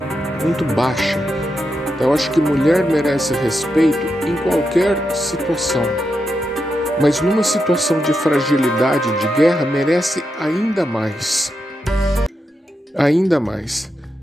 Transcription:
0.00 2.41 C3 medium
0.00 7.11 D3 medium
0.00 2.41 D#3 medium
0.00 7.11 G3 medium
0.00 0.40 C4 medium
0.00 0.70 D4 medium
0.00 1.58 D#4 loud
0.00 1.28 G4 medium
0.00 0.10 D#5 medium
0.10 0.38 G3 medium
0.10 0.21 G4 loud
0.10 0.73 D#5 medium
0.10 shaker soft
0.25 0.32 D4 medium
0.25 shaker soft
0.40 0.57 C4 medium
0.40 0.44 G4 medium
0.40 shaker medium
0.54 0.62 C5 medium
0.54 shaker soft
0.69 0.97 D4 medium
0.69 0.76 A#4 medium
0.69 1.32 D5 loud
0.69 shaker soft
0.83 0.95 G4 medium
0.83 shaker soft
0.98 1.26 G3 medium
0.98 1.06 D4 medium
0.98 shaker medium
1.13 1.18 G4 medium
1.13 shaker soft
1.28 1.56 G4 medium
1.28 1.35 C5 medium
1.28 2.19 C5 loud
1.28 shaker soft
1.42 1.50 A#4 medium
1.42 shaker soft
1.57 1.85 D#4 medium
1.57 1.61 D5 medium
1.57 shaker medium
1.72 1.76 G4 medium
1.72 shaker soft
1.86 2.15 D4 medium
1.86 1.97 G5 medium
1.86 shaker soft
2.01 2.08 A#4 medium
2.01 shaker soft
2.16 2.44 C4 medium
2.16 2.49 D#5 medium
2.16 2.20 G5 medium
2.16 shaker medium
2.30 2.38 G4 medium
2.30 shaker soft
2.46 7.12 G2 medium
2.46 2.74 G3 medium
2.46 7.12 A#3 medium
2.46 2.50 G4 medium
2.46 3.07 D5 medium
2.46 shaker soft
2.60 2.67 C5 medium
2.60 shaker soft
2.75 3.03 A#3 medium
2.75 2.82 A#4 medium
2.75 shaker medium
2.90 3.01 G4 loud
2.90 shaker soft
3.04 3.12 D4 medium
3.04 3.32 D4 medium
3.04 3.12 C5 loud
3.04 shaker soft
3.10 3.20 D5 medium
3.19 3.24 G4 medium
3.19 3.65 C5 loud
3.19 shaker soft
3.34 3.50 G4 loud
3.34 3.41 C5 medium
3.34 shaker medium
3.48 3.56 A#4 medium
3.48 shaker soft
3.63 3.91 G3 medium
3.63 3.74 G4 loud
3.63 4.55 A#4 medium
3.63 shaker soft
3.78 3.86 D4 medium
3.78 shaker soft
3.92 3.97 G4 medium
3.92 4.21 G4 medium
3.92 shaker medium
4.07 4.15 C5 medium
4.07 shaker soft
4.22 4.50 D4 medium
4.22 4.29 A#4 medium
4.22 shaker soft
4.37 4.48 G4 medium
4.37 shaker soft
4.51 4.79 A#3 medium
4.51 4.59 D4 medium
4.51 4.82 D5 loud
4.51 shaker medium
4.66 4.70 G4 medium
4.66 shaker soft
4.81 5.09 G3 medium
4.81 4.88 C5 medium
4.81 5.43 D5 loud
4.81 shaker soft
4.96 5.03 A#4 medium
4.96 shaker soft
5.10 5.27 A#3 medium
5.10 5.21 G4 loud
5.10 shaker medium
5.25 5.32 D4 medium
5.25 shaker soft
5.39 5.67 D4 medium
5.39 5.44 G4 medium
5.39 6.02 C5 loud
5.39 shaker soft
5.54 5.61 C5 medium
5.54 shaker soft
5.69 5.97 G3 loud
5.69 5.76 A#4 medium
5.69 shaker medium
5.84 5.95 G4 medium
5.84 shaker soft
5.98 6.05 D4 medium
5.98 6.26 A#4 medium
5.98 6.89 A#4 loud
5.98 shaker soft
6.13 6.17 G4 medium
6.13 shaker soft
6.27 6.56 G4 medium
6.27 6.35 C5 medium
6.27 shaker medium
6.42 6.50 A#4 medium
6.42 shaker soft
6.56 6.85 D4 medium
6.56 6.68 G4 loud
6.56 shaker soft
6.71 6.79 D4 medium
6.71 shaker soft
6.86 7.15 A#3 medium
6.86 6.91 G4 medium
6.86 7.17 D5 loud
6.86 shaker medium
7.00 7.08 C5 medium
7.00 shaker soft
7.15 11.83 C3 medium
7.15 11.83 D#3 medium
7.15 11.83 G3 medium
7.15 7.44 G3 medium
7.15 7.23 A#4 medium
7.15 11.82 C5 medium
7.15 7.78 D#5 loud
7.15 shaker soft
7.30 7.42 G4 loud
7.30 shaker soft
7.45 7.73 C4 medium
7.45 7.53 D4 medium
7.45 shaker medium
7.60 7.64 G4 medium
7.60 shaker soft
7.75 8.03 D4 medium
7.75 7.82 C5 medium
7.75 8.37 D5 loud
7.75 shaker soft
7.89 7.97 A#4 medium
7.89 shaker soft
8.03 8.21 D#4 loud
8.03 8.15 G4 loud
8.03 shaker medium
8.19 8.27 D4 medium
8.19 shaker soft
8.33 8.61 G3 medium
8.33 8.38 G4 medium
8.33 9.25 C5 loud
8.33 shaker soft
8.48 8.56 C5 medium
8.48 shaker soft
8.63 8.91 D#4 loud
8.63 8.70 A#4 medium
8.63 shaker medium
8.78 8.89 G4 loud
8.78 shaker soft
8.92 9.20 D4 medium
8.92 9.00 D4 medium
8.92 shaker soft
9.07 9.11 G4 medium
9.07 shaker soft
9.22 9.50 C4 loud
9.22 9.29 C5 medium
9.22 9.52 D#5 loud
9.22 shaker medium
9.36 9.44 A#4 medium
9.36 shaker soft
11.86 12.26 G1 medium
11.86 12.26 D3 medium
11.86 12.26 G3 medium
11.86 12.04 G3 loud
11.86 12.26 A#3 medium
11.86 11.94 G4 medium
11.86 12.26 D5 loud
11.86 kick loud
11.86 crash medium
11.86 shaker soft
12.01 shaker soft
12.16 12.26 A#3 medium
12.16 12.23 D5 medium
12.16 shaker medium

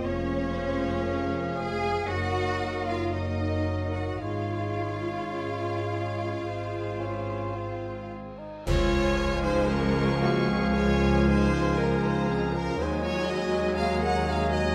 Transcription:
0.00 1.07 A#3 medium
0.00 2.04 F4 medium
0.04 2.03 F1 medium
0.04 2.08 F3 medium
0.04 1.56 C#4 medium
0.04 2.03 G#4 medium
0.04 0.55 C#5 medium
0.04 1.56 C#5 medium
0.04 1.31 C#5 medium
0.04 2.08 F5 medium
0.54 1.05 C5 medium
1.04 2.07 G#3 medium
1.04 1.54 A#4 medium
1.55 2.06 G#4 medium
1.55 2.06 G#4 loud
1.55 2.07 G#5 medium
2.04 4.17 F#1 medium
2.04 3.12 F#3 medium
2.04 4.02 A#3 medium
2.04 5.32 D#4 medium
2.04 2.86 F#4 loud
2.04 3.11 A#4 medium
2.04 3.10 A#4 medium
2.04 3.11 D#5 medium
2.04 2.86 F#5 medium
2.04 2.85 F#5 medium
2.84 3.12 F4 medium
2.84 3.12 F5 medium
2.84 3.10 F5 medium
2.84 3.12 F5 medium
3.11 4.19 F#3 medium
3.11 3.93 D#4 medium
3.11 4.18 A#4 medium
3.11 4.19 A#4 medium
3.11 3.93 D#5 medium
3.11 3.91 D#5 medium
3.11 4.19 D#5 medium
3.91 4.21 F#4 medium
3.91 4.21 F#5 medium
3.91 4.20 F#5 medium
4.19 6.44 G#1 medium
4.19 8.29 G#3 soft
4.19 5.20 G#3 medium
4.19 8.08 F4 medium
4.19 6.41 G#4 medium
4.19 8.13 G#4 medium
4.19 6.47 C#5 medium
4.19 8.12 F5 medium
5.31 7.02 G#3 medium
5.31 6.44 C#4 medium
6.44 8.42 G#1 medium
6.44 8.29 C4 soft
6.44 8.30 G#4 medium
6.44 8.34 C5 medium
7.00 7.58 C#4 medium
7.56 8.40 C4 medium
8.39 8.66 D#4 medium
8.65 12.74 C#2 medium
8.65 12.75 C#2 loud
8.65 12.74 C#3 medium
8.65 12.74 F3 medium
8.65 10.71 F3 loud
8.65 12.78 F3 medium
8.65 10.71 G#3 loud
8.65 12.75 G#3 medium
8.65 9.46 F4 loud
8.65 12.74 G#4 medium
8.65 9.45 C#5 loud
8.65 9.41 C#5 loud
8.65 12.75 F5 medium
8.65 9.66 G#5 medium
8.65 12.74 G#5 medium
8.65 concert bass drum medium
8.65 crash medium
9.44 9.72 D#4 medium
9.44 9.71 C5 medium
9.44 9.71 C5 loud
9.69 10.21 C#4 medium
9.69 10.22 A#4 medium
9.69 10.24 A#4 loud
9.69 10.75 C#6 medium
10.22 10.50 A#3 medium
10.22 10.49 F#4 medium
10.22 10.50 F#4 medium
10.49 10.77 C4 medium
10.49 10.75 G#4 medium
10.49 10.76 G#4 loud
10.74 12.74 F3 medium
10.74 12.74 G#3 medium
10.74 11.29 F4 loud
10.74 11.28 C#5 medium
10.74 11.26 C#5 loud
10.74 11.78 G#5 medium
11.26 11.79 D#4 loud
11.26 11.79 C5 medium
11.26 11.77 C5 loud
11.77 12.06 C#4 medium
11.77 12.04 A#4 medium
11.77 12.03 A#4 loud
11.77 12.78 A#5 medium
12.02 12.31 D#4 medium
12.02 12.29 C5 medium
12.28 12.52 C4 medium
12.28 12.55 G#4 medium
12.28 12.54 G#4 medium
12.53 12.79 C#4 medium
12.53 12.78 A#4 medium
12.53 12.79 A#4 loud
12.77 14.75 D#2 medium
12.77 14.75 D#3 medium
12.77 14.75 F#3 medium
12.77 14.73 G#3 medium
12.77 14.75 G#3 medium
12.77 13.04 D#4 medium
12.77 14.75 G#4 medium
12.77 13.03 C5 medium
12.77 13.04 C5 medium
12.77 14.75 D#5 medium
12.77 13.76 G#5 medium
12.77 14.75 G#5 medium
13.02 13.29 F4 medium
13.02 13.29 C#5 medium
13.02 13.27 C#5 loud
13.27 13.77 F#4 medium
13.27 13.77 D#5 medium
13.27 13.77 D#5 loud
13.76 14.04 G#4 medium
13.76 14.02 F5 loud
13.76 14.04 F5 loud
13.76 14.74 A#5 medium
14.02 14.27 A#4 medium
14.02 14.30 F#5 medium
14.02 14.27 F#5 loud
14.28 14.54 G#4 medium
14.28 14.55 F5 medium
14.28 14.52 F5 loud
14.52 14.75 F#4 medium
14.52 14.75 D#5 loud
14.52 14.75 D#5 medium

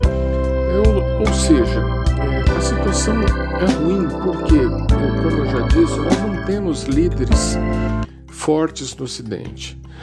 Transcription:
0.00 0.80 C2 medium
0.00 1.21 E3 medium
0.00 2.42 G3 soft
0.00 0.99 G3 medium
0.00 0.99 C4 medium
0.00 0.99 E4 medium
0.00 kick medium
0.00 closed hi-hat medium
0.04 2.45 C4 soft
0.04 1.26 E4 medium
0.04 1.00 C5 medium
0.04 2.08 C5 medium
0.44 closed hi-hat soft
0.85 1.22 B1 medium
0.85 kick medium
0.85 closed hi-hat medium
1.24 1.62 C2 medium
1.24 2.20 G3 medium
1.24 2.21 C4 medium
1.24 2.21 E4 medium
1.24 2.43 E4 medium
1.24 2.21 G4 medium
1.24 2.44 G4 medium
1.24 cross-stick medium
1.24 closed hi-hat medium
1.29 2.04 C5 medium
1.64 2.02 A#1 medium
1.64 closed hi-hat soft
2.06 2.44 B1 medium
2.06 2.49 E5 medium
2.06 kick medium
2.06 closed hi-hat medium
2.47 4.45 C2 medium
2.47 3.65 C3 medium
2.47 4.86 E3 soft
2.47 3.42 G3 medium
2.47 3.43 C4 medium
2.47 4.87 C4 soft
2.47 4.86 D4 medium
2.47 2.54 D4 soft
2.47 3.65 G4 medium
2.47 3.43 B4 medium
2.47 3.65 B4 medium
2.47 3.31 D5 medium
2.47 kick medium
2.47 crash medium
2.54 3.46 E4 medium
2.87 closed hi-hat soft
3.28 3.70 C5 medium
3.28 kick medium
3.28 closed hi-hat medium
3.67 4.63 G3 medium
3.67 4.64 C4 medium
3.67 4.64 E4 medium
3.67 4.64 B4 medium
3.67 snare medium
3.67 closed hi-hat medium
3.72 4.87 E4 medium
3.72 4.53 A4 medium
4.10 closed hi-hat soft
4.49 4.87 G#1 medium
4.49 4.68 B4 medium
4.49 kick medium
4.49 closed hi-hat medium
4.89 6.88 A1 medium
4.89 6.07 A2 medium
4.89 5.85 G3 medium
4.89 6.08 G3 soft
4.89 6.08 B3 soft
4.89 5.86 C#4 medium
4.89 6.08 C#4 medium
4.89 5.86 E4 medium
4.89 6.49 E4 medium
4.89 6.49 G4 soft
4.89 5.86 A4 medium
4.89 6.49 C#5 medium
4.89 kick medium
4.89 closed hi-hat medium
5.30 closed hi-hat soft
5.70 kick medium
5.70 closed hi-hat medium
6.08 7.06 G3 medium
6.08 7.06 C#4 medium
6.08 7.06 E4 medium
6.08 7.07 G4 medium
6.08 snare medium
6.08 closed hi-hat medium
6.51 closed hi-hat soft
6.91 7.29 G#1 medium
6.91 closed hi-hat medium
7.30 8.06 A1 medium
7.30 8.06 A2 medium
7.30 7.87 F3 soft
7.30 8.06 A3 medium
7.30 8.06 D4 medium
7.30 7.39 E4 medium
7.30 8.06 C5 medium
7.30 7.87 E5 medium
7.30 kick loud
7.30 closed hi-hat medium
7.35 7.88 C4 soft
7.35 8.06 F4 medium
7.73 closed hi-hat soft

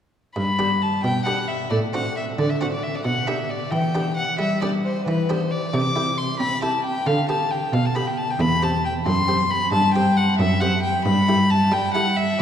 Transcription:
0.36 1.00 G2 medium
0.36 1.00 G2 soft
0.36 0.84 B5 medium
0.59 1.08 B3 soft
0.59 1.08 D4 soft
0.59 1.08 G4 soft
0.82 1.03 A5 medium
1.03 1.67 B2 medium
1.03 1.67 B2 soft
1.03 1.25 G5 medium
1.25 1.58 B3 soft
1.25 1.59 D4 soft
1.25 1.59 G4 soft
1.25 1.50 F#5 medium
1.48 1.70 E5 medium
1.70 2.34 A2 soft
1.70 2.34 A2 medium
1.70 1.78 D5 medium
1.94 2.42 C4 soft
1.94 2.42 D4 soft
1.94 2.43 F#4 soft
1.94 2.16 F#5 medium
2.17 2.25 E5 medium
2.38 3.01 D3 medium
2.38 3.01 D3 soft
2.38 2.51 D5 medium
2.50 2.61 E5 medium
2.61 2.93 C4 soft
2.61 2.93 D4 soft
2.61 2.94 F#4 soft
2.61 2.66 F#5 medium
2.73 2.85 D5 medium
2.83 2.97 E5 medium
2.95 3.04 D5 medium
3.05 3.68 B2 soft
3.05 3.68 B2 medium
3.05 3.29 F#5 medium
3.27 3.76 B3 soft
3.27 3.76 D4 soft
3.27 3.76 G4 soft
3.27 3.52 E5 medium
3.50 3.73 D5 medium
3.71 4.35 E3 medium
3.71 4.35 E3 soft
3.71 4.16 G5 medium
3.95 4.27 B3 soft
3.95 4.27 D4 soft
3.95 4.27 G4 soft
4.17 4.38 F#5 medium
4.39 5.02 G3 soft
4.39 5.02 G3 medium
4.39 4.61 E5 medium
4.61 5.10 B3 soft
4.61 5.10 D4 soft
4.61 5.10 G4 soft
4.61 4.69 D5 medium
4.84 5.06 C5 medium
5.06 5.69 E3 medium
5.06 5.70 E3 soft
5.06 5.31 B4 medium
5.29 5.61 B3 soft
5.29 5.61 D4 soft
5.29 5.62 G4 soft
5.29 5.52 C5 medium
5.51 5.75 D5 medium
5.73 6.36 C3 medium
5.73 6.36 C3 soft
5.73 6.19 D6 medium
5.96 6.43 E4 soft
5.96 6.44 G4 soft
6.18 6.39 C6 medium
6.39 7.02 C4 medium
6.39 7.02 C4 soft
6.39 6.61 B5 medium
6.62 6.94 E4 soft
6.62 6.94 G4 soft
6.62 6.84 A5 medium
6.85 7.08 G5 medium
7.06 7.69 D3 medium
7.06 7.69 D3 soft
7.06 7.29 F5 medium
7.29 7.77 B3 soft
7.29 7.77 G4 soft
7.29 7.52 A5 medium
7.51 7.75 G5 medium
7.72 8.35 B2 medium
7.72 8.36 B2 soft
7.72 7.87 F5 medium
7.86 7.97 A5 medium
7.95 8.27 B3 soft
7.95 8.28 G4 soft
7.95 8.09 B5 medium
8.07 8.19 G5 medium
8.17 8.32 A5 medium
8.30 8.42 G5 medium
8.39 9.02 E2 medium
8.39 9.02 E2 soft
8.39 8.65 B5 medium
8.62 9.10 C4 soft
8.62 9.10 G4 soft
8.62 8.84 A5 medium
8.85 8.93 G5 medium
9.06 9.69 F#2 medium
9.06 9.69 F#2 soft
9.06 9.52 C6 medium
9.28 9.60 C4 soft
9.28 9.60 G4 soft
9.51 9.72 B5 medium
9.72 10.35 G2 medium
9.72 10.35 G2 soft
9.72 9.93 A5 medium
9.94 10.43 C4 soft
9.94 10.43 G4 soft
9.94 10.18 G5 medium
10.17 10.38 F#5 medium
10.39 11.02 F#2 medium
10.39 11.02 F#2 soft
10.39 10.62 E5 medium
10.60 10.94 C4 soft
10.60 10.94 G4 soft
10.60 10.82 F#5 medium
10.83 11.04 G5 medium
11.05 11.69 G2 medium
11.05 11.52 B5 medium
11.28 11.77 E4 soft
11.28 11.77 G4 soft
11.50 11.75 A5 medium
11.72 12.35 G3 soft
11.72 12.35 G3 medium
11.72 11.93 G5 medium
11.94 12.27 E4 soft
11.94 12.27 G4 soft
11.94 12.18 F#5 medium
12.17 12.41 E5 medium

